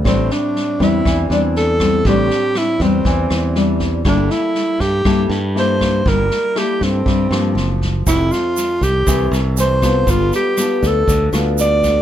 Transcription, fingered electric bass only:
X:1
M:4/4
L:1/8
Q:1/4=120
K:Am
V:1 name="Fingered electric bass" clef=bass
A,,, z2 E,, E,, E,,3 | A,,, z2 E,, E,, E,,3 | G,,, z2 G,, G,, G,,3 | G,,, z2 G,, G,, G,, ^F,,,2 |
F,,, z2 C,, C,, C,,3 | G,,, z2 D,, D,, D,,3 |]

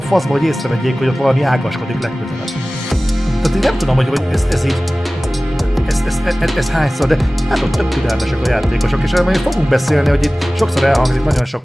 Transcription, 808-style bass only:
X:1
M:4/4
L:1/8
Q:"Swing 16ths" 1/4=168
K:Fm
V:1 name="808-style bass" clef=bass
z8 | z8 | F,,,6 z F,,- | F,,4- F,, F,,,2 _G,,, |
F,,,6 z F,,,- | F,,,3 C,,4 _G,,, | F,,,6 z F,,- | F,,4- F,, F,,,2 _G,,, |]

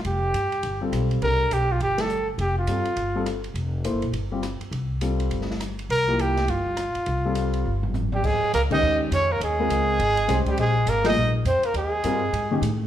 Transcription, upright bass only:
X:1
M:4/4
L:1/8
Q:"Swing" 1/4=205
K:Cmix
V:1 name="Upright bass" clef=bass
F,,,2 G,,2 G,,,2 =B,,,2 | C,,2 =B,,,2 G,,,4 | F,,,2 G,,2 G,,,4 | F,,,2- (3F,,, G,,, B,,, G,,,3 z |
C,,4 G,,,4 | C,,4 G,,,3 z | C,,4 G,,,4 | [K:Ebmix] E,, z D,,2 E,,2 F,,2 |
E,,2 D,,2 A,,,2 C,, z | B,,,2 A,,,2 B,,,2 F,, z | E,,2 G,,2 A,,2 =A,,2 |]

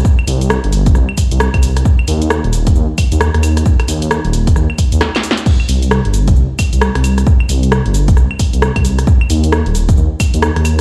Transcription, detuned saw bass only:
X:1
M:4/4
L:1/16
Q:"Swing 16ths" 1/4=133
K:Cm
V:1 name="Detuned saw bass" clef=bass
z2 C,,3 G,,,3 C,, z2 C,,2 C,,3 | z2 E,,3 E,,,3 E,, z2 E,,2 E,,3 | z2 E,,3 E,,,3 E,, z2 E,, z4 | z2 C,,3 G,,,3 C,, z2 C,,2 C,,3 |
z2 C,,3 G,,,3 C,, z2 C,,2 C,,3 | z2 E,,3 E,,,3 E,, z2 E,,2 E,,3 |]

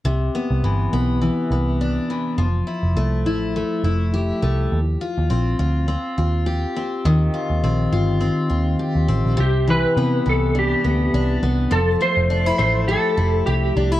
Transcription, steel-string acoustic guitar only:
X:1
M:4/4
L:1/16
Q:"Swing 16ths" 1/4=103
K:C
V:1 name="Steel-string acoustic guitar"
C,2 B,2 E,2 B,2 E,2 B,2 D2 E,2 | F,2 E2 A,2 E2 A,2 E2 G2 A,2 | z2 F2 C2 F2 C2 F2 G2 C2 | _E,2 F2 C2 F2 C2 F2 G2 C2 |
C,2 E,2 B,2 E,2 D2 B,2 D2 B,2 | F,2 A,2 D E A,2 G2 E2 G2 D E |]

